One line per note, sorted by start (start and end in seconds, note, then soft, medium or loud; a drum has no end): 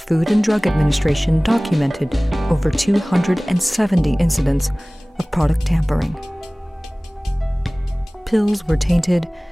0.26 snare medium
0.26 cowbell medium
0.49 snare soft
0.67 1.05 G1 medium
0.67 0.85 G3 medium
0.67 0.85 A#3 medium
0.67 0.86 D4 medium
0.67 0.86 G4 medium
0.90 snare medium
1.08 1.46 G1 medium
1.08 kick loud
1.08 snare medium
1.08 cowbell medium
1.50 1.68 G3 medium
1.50 1.68 A#3 medium
1.50 1.68 D4 medium
1.50 1.68 G4 medium
1.50 snare medium
1.72 snare medium
1.91 cowbell medium
2.13 2.31 A1 medium
2.13 snare medium
2.32 2.70 G1 medium
2.32 2.50 G3 medium
2.32 2.50 A#3 medium
2.32 2.50 D4 loud
2.32 2.51 G4 loud
2.32 snare medium
2.73 kick loud
2.73 snare medium
2.94 snare medium
2.94 cowbell medium
3.15 3.32 G3 medium
3.15 3.33 A#3 medium
3.15 3.33 D4 medium
3.15 3.33 G4 medium
3.15 snare loud
3.37 snare medium
3.56 closed hi-hat medium
3.77 closed hi-hat soft
3.97 4.34 G1 medium
3.97 4.15 G3 medium
3.97 4.15 A#3 medium
3.97 4.15 D4 medium
3.97 4.15 G4 medium
3.97 closed hi-hat medium
4.38 4.74 G1 loud
4.38 kick medium
4.38 cross-stick loud
4.38 closed hi-hat medium
4.59 closed hi-hat soft
4.79 open hi-hat soft
5.00 closed hi-hat soft
5.20 closed hi-hat medium
5.40 5.59 A1 medium
5.40 closed hi-hat soft
5.60 5.98 G1 medium
5.60 closed hi-hat medium
5.82 closed hi-hat soft
6.02 kick loud
6.02 cross-stick loud
6.02 closed hi-hat medium
6.23 closed hi-hat medium
6.43 closed hi-hat medium
6.84 closed hi-hat medium
7.04 closed hi-hat soft
7.25 7.62 F1 medium
7.25 closed hi-hat medium
7.66 8.03 F1 medium
7.66 kick loud
7.66 cross-stick loud
7.66 closed hi-hat medium
7.87 closed hi-hat soft
8.07 closed hi-hat medium
8.28 closed hi-hat soft
8.48 closed hi-hat medium
8.69 8.88 G1 medium
8.69 closed hi-hat soft
8.89 8.99 F1 medium
8.89 closed hi-hat medium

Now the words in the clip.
Food and Drug Administration documented over 270 incidents of product tampering. Pills were tainted